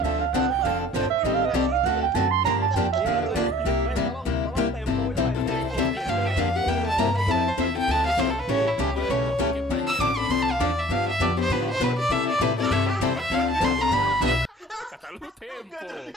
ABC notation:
X:1
M:4/4
L:1/8
Q:"Swing" 1/4=199
K:Cmix
V:1 name="Clarinet"
e f _g =g f A c e | (3_e f e d f ^f g a c' | b a g e f A d e- | e2 z6 |
[K:C] z8 | z8 | z8 | z8 |
z8 | z8 | z8 | z8 |]
V:2 name="Violin"
z8 | z8 | z8 | z8 |
[K:C] z4 A c e g | f e f ^f g a _b =b | a c e g a f (3c A B | ^c E G B c4 |
z e' d' b (3c' a f d e | f e d c B c B d | e d B d e G c e | f a c' _b =b2 e2 |]
V:3 name="Steel-string acoustic guitar"
[D,F,CDA] z [D,F,CDA] z [D,F,CDA] z [D,F,CDA] z | [_E,G,CGA] z [E,G,CGA] z [D,A,C^FA] z [D,A,CFA] z | [D,F,B,DG] z [D,F,B,DG] z [D,F,B,DG] z [D,F,B,DG] z | [C,G,B,EG] z [C,G,B,EG] z [C,G,B,EG] z [C,G,B,EG] z |
[K:C] [C,E,G,CEA] z [C,E,G,CEA] [G,CEA] [C,E,G,CEA] z [C,E,G,CEA] z | [D,F,_B,DG] z [D,F,B,DG] [B,DG] [C,G,B,EG] z [C,G,B,EG] z | [F,CEA] z [F,CEA] [CEA] [F,CEA] z [F,CEA] z | [^C,E,A,^CG] z [C,E,A,CG] [A,CG] [C,E,A,CG] z [C,E,A,CG] z |
[D,F,CDA] z [D,F,CDA] [CDA] [D,F,CDA] z [D,F,CDA] z | [D,F,B,DG] z [D,F,B,DG] [B,DG] [D,F,B,DG] z [D,F,B,DG] z | [C,E,G,CEA] z [C,E,G,CEA] [G,CEA] [C,E,G,CEA] z [C,E,G,CEA] z | [D,F,CDA] z [D,F,CDA] [CDA] [D,F,B,DG] z [D,F,B,DG] z |]
V:4 name="Steel-string acoustic guitar"
[D,F,CDA] z [D,F,CDA] z [D,F,CDA] z [D,F,CDA] z | [_E,G,CGA] z [E,G,CGA] z [D,A,C^FA] z [D,A,CFA] z | [D,F,B,DG] z [D,F,B,DG] z [D,F,B,DG] z [D,F,B,DG] z | [C,G,B,EG] z [C,G,B,EG] z [C,G,B,EG] z [C,G,B,EG] z |
[K:C] [C,E,G,CEA] z [C,E,G,CEA] z [C,E,G,CEA] z [C,E,G,CEA] z | [D,F,_B,DG] z [D,F,B,DG] z [C,G,B,EG] z [C,G,B,EG] z | [F,CEA] z [F,CEA] z [F,CEA] z [F,CEA] z | [E,G,^CEA] z [E,G,CEA] z [E,G,CEA] z [E,G,CEA] z |
[D,F,CDA] z [D,F,CDA] z [D,F,CDA] z [D,F,CDA] z | [D,F,B,DG] z [D,F,B,DG] z [D,F,B,DG] z [D,F,B,DG] z | [C,E,G,CEA] z [C,E,G,CEA] z [C,E,G,CEA] z [C,E,G,CEA] z | [D,F,CDA] z [D,F,CDA] z [D,F,B,DG] z [D,F,B,DG] z |]
V:5 name="Upright bass" clef=bass
D,,2 C,,2 F,,,2 G,,, z | A,,,2 C,,2 D,,2 ^F,,2 | G,,2 F,,2 E,,2 D,,2 | C,,2 E,,2 D,,2 C,,2 |
[K:C] G,,,2 B,,,2 C,,2 D,,2 | G,,2 F,,2 E,,2 G,,2 | F,,2 E,,2 D,,2 C,,2 | A,,,2 ^C,,2 B,,,2 C,,2 |
D,,2 A,,,2 C,,2 E,,2 | G,,2 F,,2 A,,2 B,,2 | C,2 A,,2 G,,2 E,,2 | D,,2 C,,2 G,,,2 B,,,2 |]